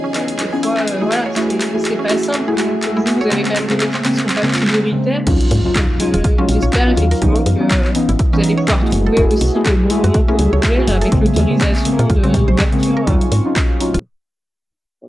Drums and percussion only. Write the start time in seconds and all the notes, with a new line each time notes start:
0.14 clap, open hi-hat
0.28 closed hi-hat
0.39 clap, closed hi-hat
0.63 open hi-hat
0.77 clap
0.88 closed hi-hat
1.12 clap, open hi-hat
1.36 clap, closed hi-hat
1.50 closed hi-hat
1.61 clap, open hi-hat
1.85 clap, closed hi-hat
2.09 clap, open hi-hat
2.23 closed hi-hat
2.34 clap, closed hi-hat
2.58 clap, open hi-hat
2.83 clap, closed hi-hat
3.07 clap, open hi-hat
3.32 clap, closed hi-hat
3.45 clap, closed hi-hat
3.56 clap, open hi-hat
3.70 clap, closed hi-hat
3.80 clap, closed hi-hat
3.94 clap
4.05 clap, open hi-hat
4.19 clap, closed hi-hat
4.29 clap, closed hi-hat
4.36 clap
4.43 clap
4.48 clap
4.54 clap, open hi-hat
4.60 clap
4.67 clap
4.73 clap
5.27 kick, closed hi-hat, crash
5.41 closed hi-hat
5.51 open hi-hat
5.75 kick, clap, closed hi-hat
6.00 open hi-hat
6.14 closed hi-hat
6.24 kick, closed hi-hat
6.49 open hi-hat
6.73 kick, clap, closed hi-hat
6.97 open hi-hat
7.11 open hi-hat
7.22 kick, closed hi-hat
7.36 closed hi-hat
7.46 open hi-hat
7.71 kick, clap, closed hi-hat
7.85 clap
7.95 open hi-hat
8.09 closed hi-hat
8.19 kick, closed hi-hat
8.44 open hi-hat
8.68 kick, clap, closed hi-hat
8.92 open hi-hat
9.17 kick, closed hi-hat
9.31 closed hi-hat
9.41 open hi-hat
9.66 kick, clap, closed hi-hat
9.90 open hi-hat
10.04 closed hi-hat
10.14 kick, closed hi-hat
10.39 open hi-hat
10.63 kick, clap, closed hi-hat
10.88 open hi-hat
11.01 open hi-hat
11.12 kick, closed hi-hat
11.26 closed hi-hat
11.36 open hi-hat
11.61 kick, clap, closed hi-hat
11.75 clap, closed hi-hat
11.85 open hi-hat
11.99 closed hi-hat
12.10 kick, closed hi-hat
12.24 closed hi-hat
12.34 kick, open hi-hat
12.58 kick, clap, open hi-hat
12.72 closed hi-hat
12.83 open hi-hat
13.07 kick, closed hi-hat
13.21 closed hi-hat
13.32 open hi-hat
13.56 kick, clap, closed hi-hat
13.80 open hi-hat
13.94 closed hi-hat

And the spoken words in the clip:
des fois, voilà, c'est pas simple. Donc, vous, vous avez quand même des métiers qui ne sont pas prioritaires. Donc, j'espère effectivement que vous allez pouvoir trouver aussi le bon moment pour ouvrir avec l'autorisation de réouverture. Euh. Mm.